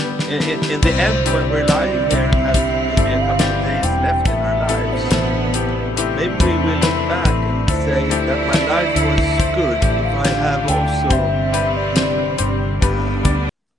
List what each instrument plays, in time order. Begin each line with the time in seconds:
Already playing: grand piano G2 G3 B3 D4 G4 A4, analog synth pad D3 G3 B3 G4, soft synth lead B4
0.19 snare
0.40 grand piano G3 B3 D4 E4, snare
0.62 snare
0.82 fingered electric bass C2, cello section C3 C4, grand piano C3 G3 C4 D4 E4 G4, analog synth pad D3 G3 C4 D4, soft synth lead C5, kick, crash
1.25 grand piano G3 C4 D4 E4 G4, closed hi-hat
1.50 soft synth lead D5
1.67 grand piano G3 C4 D4 E4 G4, snare, closed hi-hat
2.10 fingered electric bass C2, grand piano G3 C4 D4 E4 G4, soft synth lead E5, closed hi-hat
2.33 kick
2.54 grand piano G3 C4 D4 E4 G4, kick, closed hi-hat
2.96 fingered electric bass G1, grand piano G3 C4 D4 E4 A4, kick, closed hi-hat
3.22 soft synth lead F5
3.39 grand piano E3 G3 C4 D4 G4, snare, closed hi-hat
3.81 fingered electric bass E1, grand piano G3 C4 D4 E4 G4, soft synth lead G5, closed hi-hat
4.25 fingered electric bass A1, grand piano A2 C3 A3 B3 E4 A4, cello section B2 B3, analog synth pad E3 A3, soft synth lead E5, kick, closed hi-hat
4.68 grand piano C3 A3 B3 E4 A4, closed hi-hat
4.93 soft synth lead C5
5.11 fingered electric bass A1, grand piano C3 A3 E4 A4, snare, closed hi-hat
5.54 grand piano C3 A3 B3 E4 G4, closed hi-hat
5.97 cello section C3 C4, grand piano A3 C4 E4 G4 B4, closed hi-hat
6.40 fingered electric bass E2, grand piano A3 C4 E4 A4 B4, kick, closed hi-hat
6.81 grand piano A3 C4 E4 B4, snare, closed hi-hat
7.24 fingered electric bass A1, grand piano A3 C4 E4 B4, kick, closed hi-hat
7.67 fingered electric bass D2, grand piano D3 F3 A3 D4 E4 A4, analog synth pad D3, cello section E3 E4, soft synth lead C5, kick, closed hi-hat
8.10 grand piano F3 A3 D4 E4 G4, closed hi-hat
8.34 soft synth lead D5
8.52 grand piano F3 A3 D4 E4 A4, snare, closed hi-hat
8.95 fingered electric bass D2, grand piano F3 A3 D4 E4 A4, soft synth lead E5, closed hi-hat
9.18 kick
9.38 grand piano F3 A3 D4 E4 C5, kick, closed hi-hat
9.81 fingered electric bass A1, grand piano F3 A3 D4 E4 G4, kick, closed hi-hat
10.05 soft synth lead F5
10.24 cello section D3 D4, grand piano A3 D4 F4 G4, snare, closed hi-hat
10.66 fingered electric bass D2, grand piano A3 D4 E4 F4 A4, soft synth lead G5, closed hi-hat
11.10 fingered electric bass G1, grand piano G2 G3 C4 D4 G4 C5, cello section C3 C4, analog synth pad D3 G3 C4 G4, soft synth lead E5, kick, closed hi-hat
11.52 grand piano G3 C4 D4 G4 B4, closed hi-hat
11.77 soft synth lead D5
11.95 grand piano G3 C4 D4 G4 C5, snare, closed hi-hat
12.37 fingered electric bass G1, grand piano G3 C4 D4 G4 C5, closed hi-hat
12.81 fingered electric bass G1, grand piano G2 G3 B3 D4 G4 B4, cello section D3 D4, analog synth pad B3, kick, closed hi-hat
13.23 fingered electric bass D2, grand piano G3 B3 D4 G4 D5, kick, closed hi-hat